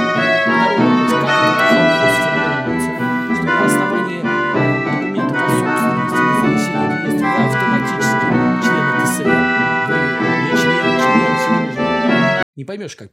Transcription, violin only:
0.00 0.14 D#5 medium
0.18 0.45 E5 medium
0.49 0.77 A#4 medium
0.80 1.08 A4 medium
1.10 1.17 B4 medium
1.26 1.54 D#5 medium
1.58 2.47 E5 medium
9.87 10.17 B4 medium
10.18 10.48 A4 medium
10.49 10.80 B4 medium
10.81 10.97 E5 medium
10.98 11.57 C5 medium
11.76 12.05 D5 medium
12.06 12.36 E5 medium
12.38 12.43 F#5 medium

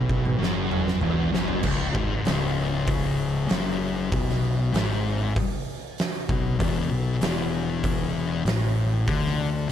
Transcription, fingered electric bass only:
0.00 0.36 B1 medium
0.40 0.98 F#1 medium
1.02 1.31 E1 medium
1.33 1.62 F#1 medium
1.64 1.93 C#1 loud
1.95 2.24 G#1 loud
2.26 3.46 C#1 loud
3.51 4.08 F#1 medium
4.12 4.70 B1 loud
4.74 5.32 G#1 loud
6.29 6.58 B1 loud
6.60 6.89 E1 loud
6.91 7.20 B1 loud
7.21 8.41 E1 loud
8.45 9.03 A1 medium
9.08 9.66 D2 loud

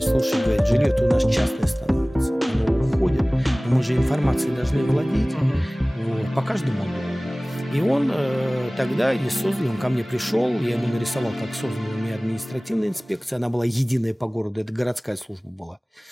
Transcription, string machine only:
1.89 10.20 C3 medium
1.89 6.02 E3 medium
1.89 6.02 G3 medium
1.89 6.02 E4 medium
6.06 8.13 F3 medium
6.06 10.20 A3 medium
6.06 8.13 D4 medium
8.15 10.22 G3 medium
8.15 10.22 F4 medium
10.24 13.87 C3 medium
10.24 13.87 A3 medium
10.24 13.87 D4 medium
10.24 13.87 F4 medium

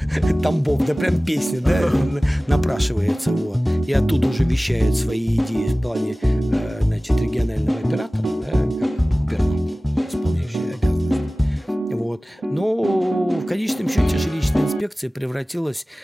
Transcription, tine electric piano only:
0.23 0.56 G#3 medium
0.23 0.56 B3 medium
0.23 0.56 D4 medium
0.23 0.56 F#4 loud
0.97 1.15 G#3 medium
0.97 1.15 B3 medium
0.97 1.15 D4 medium
0.97 1.15 F#4 medium
1.37 1.52 G#3 medium
1.37 1.53 B3 medium
1.37 1.53 D4 medium
1.37 1.53 F#4 medium
1.66 2.06 G#3 medium
1.66 2.07 B3 medium
1.66 2.07 D4 medium
1.66 2.07 F#4 loud
2.50 2.84 G#3 medium
2.50 2.84 B3 medium
2.50 2.84 D4 medium
2.50 2.84 F#4 loud
3.26 3.44 G#3 medium
3.26 3.44 B3 medium
3.26 3.44 D4 medium
3.26 3.44 F#4 medium
3.66 3.81 G#3 medium
3.66 3.82 B3 medium
3.66 3.82 D4 medium
3.66 3.82 F#4 loud
3.94 4.35 G#3 medium
3.94 4.35 B3 medium
3.94 4.35 D4 medium
3.94 4.35 F#4 medium
4.81 5.14 A3 medium
4.81 5.14 D4 medium
4.81 5.14 D#4 medium
4.81 5.14 F#4 medium
5.55 5.72 A3 medium
5.55 5.73 D4 medium
5.55 5.73 D#4 medium
5.55 5.73 F#4 medium
5.95 6.11 A3 medium
5.95 6.11 D4 medium
5.95 6.11 D#4 medium
5.95 6.11 F#4 medium
6.23 6.64 A3 medium
6.23 6.64 D4 medium
6.23 6.64 D#4 medium
6.23 6.64 F#4 medium
7.09 7.42 A3 medium
7.09 7.42 D4 medium
7.09 7.43 D#4 medium
7.09 7.43 F#4 loud
7.83 8.01 A3 medium
7.83 8.01 D4 medium
7.83 8.02 D#4 medium
7.83 8.02 F#4 medium
8.24 8.40 A3 medium
8.24 8.40 D4 medium
8.24 8.40 D#4 medium
8.24 8.40 F#4 loud
8.53 8.93 A3 medium
8.53 8.93 D4 medium
8.53 8.94 D#4 medium
8.53 8.94 F#4 loud
9.39 9.72 G#3 medium
9.39 9.72 B3 medium
9.39 9.72 D4 medium
9.39 9.72 F#4 loud
10.13 10.31 G#3 medium
10.13 10.31 B3 medium
10.13 10.31 D4 medium
10.13 10.31 F#4 medium
10.54 10.69 G#3 medium
10.54 10.69 B3 medium
10.54 10.70 D4 medium
10.54 10.70 F#4 medium
10.82 11.23 G#3 medium
10.82 11.23 B3 medium
10.82 11.23 D4 medium
10.82 11.23 F#4 medium
11.68 12.01 G#3 medium
11.68 12.01 B3 medium
11.68 12.01 D4 medium
11.68 12.02 F#4 loud
12.42 12.60 G#3 medium
12.42 12.60 B3 medium
12.42 12.61 D4 medium
12.42 12.61 F#4 medium
12.83 12.98 G#3 medium
12.83 12.99 B3 medium
12.83 12.99 D4 medium
12.83 12.99 F#4 medium
13.11 13.52 G#3 medium
13.11 13.52 B3 medium
13.11 13.52 D4 medium
13.11 13.53 F#4 loud
13.97 14.24 G#3 loud
13.97 14.24 C#4 medium
13.97 14.24 D4 medium
13.97 14.24 F#4 loud
14.55 14.80 G#3 loud
14.55 14.80 C#4 medium
14.55 14.80 D4 loud
14.55 14.80 F#4 loud

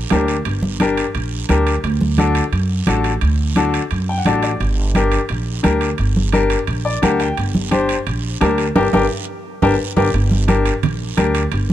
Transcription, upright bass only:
0.11 0.39 D2 medium
0.46 1.01 G1 medium
1.15 1.42 A#1 medium
1.49 1.77 D2 medium
1.84 2.39 D2 loud
2.52 2.80 F#2 medium
2.88 3.15 A1 medium
3.22 3.77 D2 medium
3.92 4.19 F#2 medium
4.26 4.54 A1 medium
4.60 5.16 G1 medium
5.30 5.58 A#1 medium
5.64 5.92 D2 medium
5.99 6.54 G1 medium
6.68 6.96 A#1 medium
7.03 7.30 D2 medium
7.38 7.93 G1 medium
8.07 8.34 A#1 medium
8.41 8.69 D2 medium
8.76 8.89 G1 medium
8.93 9.06 G1 medium
9.62 9.75 G1 loud
9.97 10.09 G1 medium
10.14 10.69 G1 medium
10.83 11.11 A#1 medium
11.18 11.45 D2 medium
11.52 11.73 G1 medium

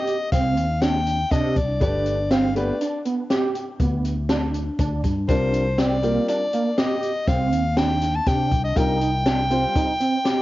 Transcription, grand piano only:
1.80 2.16 A3 medium
1.80 2.16 D4 medium
1.80 2.16 G4 medium
1.80 2.16 B4 medium
2.55 2.73 A3 medium
2.55 2.73 D4 medium
2.55 2.73 G4 medium
2.55 2.74 B4 medium
5.28 5.63 G3 medium
5.28 5.63 C4 medium
5.28 5.64 F4 soft
5.28 5.64 A#4 medium
6.03 6.38 G3 medium
6.03 6.38 C4 medium
6.03 6.38 F4 medium
6.03 6.39 A#4 medium
8.76 8.93 G3 medium
8.76 8.94 C4 medium
8.76 8.94 F4 medium
8.76 8.94 A#4 medium
9.50 9.85 G3 medium
9.50 9.85 C4 medium
9.50 9.86 F4 medium
9.50 9.86 C5 medium

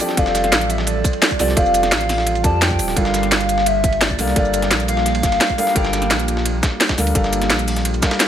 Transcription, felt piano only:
0.00 0.16 F3 loud
0.00 0.16 C4 medium
0.00 0.17 G4 medium
0.00 0.18 A4 medium
0.00 0.18 D5 loud
0.16 1.37 F3 loud
0.16 1.37 C4 medium
0.16 1.37 G4 medium
0.16 1.38 A4 medium
0.16 1.38 D5 loud
1.39 1.54 F3 medium
1.39 1.55 C4 medium
1.39 1.55 G4 medium
1.39 1.55 A4 medium
1.39 1.55 D5 loud
1.55 2.41 F3 loud
1.55 2.42 C4 medium
1.55 2.42 G4 medium
1.55 2.43 A4 medium
1.55 2.43 D5 loud
2.43 2.94 F3 medium
2.43 2.94 C4 medium
2.43 2.95 G4 medium
2.43 2.95 A4 medium
2.43 2.95 D5 loud
2.95 4.16 G3 loud
2.95 4.16 D4 medium
2.95 4.17 F4 loud
2.95 4.17 A4 medium
2.95 4.17 A#4 medium
4.18 4.33 G3 medium
4.18 4.34 D4 medium
4.18 4.34 A4 medium
4.18 4.34 A#4 medium
4.18 4.35 F5 loud
4.35 5.56 G3 loud
4.35 5.56 D4 medium
4.35 5.56 A4 medium
4.35 5.57 A#4 medium
4.35 5.57 F5 loud
5.57 5.73 G3 medium
5.57 5.73 D4 medium
5.57 5.74 A4 medium
5.57 5.74 A#4 medium
5.57 5.74 F5 loud
5.74 6.95 G3 loud
5.74 6.95 D4 medium
5.74 6.96 A4 medium
5.74 6.96 A#4 medium
5.74 6.96 F5 loud
6.97 7.13 G3 medium
6.97 7.13 D4 medium
6.97 7.13 A4 medium
6.97 7.13 A#4 medium
6.97 7.13 F5 loud
7.14 8.00 G3 loud
7.14 8.00 D4 medium
7.14 8.01 A4 medium
7.14 8.01 A#4 medium
7.14 8.01 F5 loud
8.01 8.28 G3 medium
8.01 8.28 D4 medium
8.01 8.28 A4 medium
8.01 8.28 A#4 medium
8.01 8.28 F5 loud

